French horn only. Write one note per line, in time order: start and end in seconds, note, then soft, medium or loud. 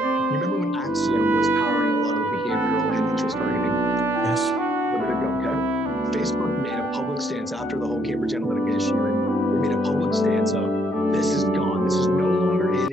0.02 0.42 C4 medium
0.43 0.84 D4 medium
0.84 1.65 E4 medium
1.66 2.20 D4 medium
2.49 3.29 C4 medium
3.33 4.14 B3 medium
4.16 4.59 E4 medium
4.57 5.02 D4 medium
5.00 5.85 C4 medium
5.85 6.61 B3 soft
6.71 7.16 B3 medium
7.14 7.57 C4 medium
7.58 7.99 D4 soft
8.00 8.42 E4 soft
8.43 9.29 D4 medium
9.27 9.68 E4 medium
9.69 10.76 D4 medium
10.93 11.77 D4 medium
11.75 12.60 A4 medium
12.58 12.88 G4 medium